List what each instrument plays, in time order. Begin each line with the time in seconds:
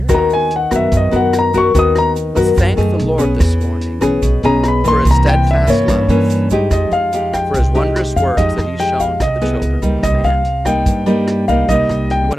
0.09 upright bass D#2, nylon-string guitar D#3 B3 F#4 A#4, kick, cross-stick, closed hi-hat, shaker
0.14 grand piano A#5
0.30 grand piano G#5, closed hi-hat, shaker
0.51 closed hi-hat
0.56 grand piano F#5
0.71 upright bass F#2, nylon-string guitar B3 F#4 A#4, kick, cross-stick, closed hi-hat, shaker
0.76 grand piano E5
0.91 upright bass F#2, nylon-string guitar D#3, kick, closed hi-hat, shaker
0.97 grand piano D#5
1.11 upright bass F#2, nylon-string guitar B3 F#4 A#4, closed hi-hat, shaker
1.16 grand piano F#5
1.33 cross-stick, closed hi-hat, shaker
1.39 grand piano A#5
1.54 nylon-string guitar B3 F#4 A#4, grand piano C#6, kick, closed hi-hat, shaker
1.74 upright bass D#2, nylon-string guitar D#3 B3 F#4 A#4, kick, closed hi-hat, shaker
1.79 grand piano D#6
1.95 grand piano A#5, cross-stick, closed hi-hat, shaker
2.16 closed hi-hat, shaker
2.35 upright bass F#2, nylon-string guitar B3 F#4 A#4, kick, closed hi-hat, shaker
2.56 upright bass F#2, nylon-string guitar D#3, kick, cross-stick, closed hi-hat, shaker
2.77 upright bass F#2, nylon-string guitar A3 D#4 G#4, closed hi-hat, shaker
2.99 upright bass B1, closed hi-hat
3.18 nylon-string guitar B3 C#4 G#4, kick, closed hi-hat, shaker
3.39 upright bass E2, nylon-string guitar E3, kick, cross-stick, closed hi-hat, shaker
3.61 closed hi-hat, shaker
3.81 closed hi-hat
4.01 upright bass B1, nylon-string guitar B3 C#4 G#4, kick, cross-stick, closed hi-hat, shaker
4.22 upright bass B1, nylon-string guitar B2, kick, closed hi-hat, shaker
4.43 upright bass B1, nylon-string guitar B3 C#4 G#4, grand piano A#5, closed hi-hat, shaker
4.63 grand piano A#5, cross-stick, closed hi-hat, shaker
4.68 grand piano B5
4.84 nylon-string guitar E3 A#3, grand piano C6, kick, closed hi-hat, shaker
5.05 upright bass C2, nylon-string guitar C3, kick, closed hi-hat, shaker
5.11 grand piano A#5
5.26 grand piano G5, cross-stick, closed hi-hat, shaker
5.46 closed hi-hat
5.51 grand piano E5
5.67 upright bass G2, nylon-string guitar E3 A#3 C#4, grand piano C#5, kick, closed hi-hat, shaker
5.88 upright bass G2, nylon-string guitar G2, kick, cross-stick, closed hi-hat, shaker
6.08 upright bass G2, nylon-string guitar E3 A#3 C#4, closed hi-hat, shaker
6.30 closed hi-hat, shaker
6.50 nylon-string guitar G#3 D#4 G4, kick, closed hi-hat, shaker
6.71 upright bass F2, nylon-string guitar F3, grand piano D#5, kick, cross-stick, closed hi-hat, shaker
6.91 upright bass F2, grand piano F5, closed hi-hat, shaker
7.13 nylon-string guitar G#3 D#4 G4, closed hi-hat, shaker
7.33 grand piano G5, kick, cross-stick, closed hi-hat, shaker
7.54 upright bass C2, nylon-string guitar C3, kick, closed hi-hat, shaker
7.75 nylon-string guitar G#3 D#4 G4, closed hi-hat, shaker
7.96 cross-stick, closed hi-hat
8.16 upright bass F2, grand piano F5, kick, closed hi-hat, shaker
8.37 upright bass F2, nylon-string guitar F3 G#3 D#4 G4, grand piano D#5, kick, closed hi-hat, shaker
8.58 upright bass F2, cross-stick, closed hi-hat, shaker
8.79 nylon-string guitar G#3 D#4 G4, grand piano G5, closed hi-hat, shaker
8.99 grand piano F5, kick, closed hi-hat, shaker
9.20 upright bass C2, nylon-string guitar C3, grand piano D#5, kick, cross-stick, closed hi-hat, shaker
9.41 nylon-string guitar B3 E4 G#4, closed hi-hat, shaker
9.62 upright bass C#2, closed hi-hat, shaker
9.82 upright bass C#2, nylon-string guitar G3 A#3 D#4, kick, closed hi-hat, shaker
10.03 upright bass C2, nylon-string guitar C3, grand piano D#5, kick, cross-stick, closed hi-hat, shaker
10.24 upright bass C2, grand piano F5, closed hi-hat, shaker
10.45 closed hi-hat
10.65 nylon-string guitar G3 A#3 D#4, grand piano G5, kick, cross-stick, closed hi-hat, shaker
10.86 upright bass G2, nylon-string guitar G2, kick, closed hi-hat, shaker
11.06 nylon-string guitar G3 A#3 D#4, closed hi-hat, shaker
11.27 cross-stick, closed hi-hat
11.48 upright bass C2, nylon-string guitar G3 A#3 D#4, grand piano F5, kick, closed hi-hat, shaker
11.68 upright bass C2, nylon-string guitar C3 G3 A#3 D#4, grand piano D#5, kick, closed hi-hat, shaker
11.89 upright bass C2, cross-stick, closed hi-hat, shaker
12.10 grand piano G5, closed hi-hat
12.31 nylon-string guitar G3, closed hi-hat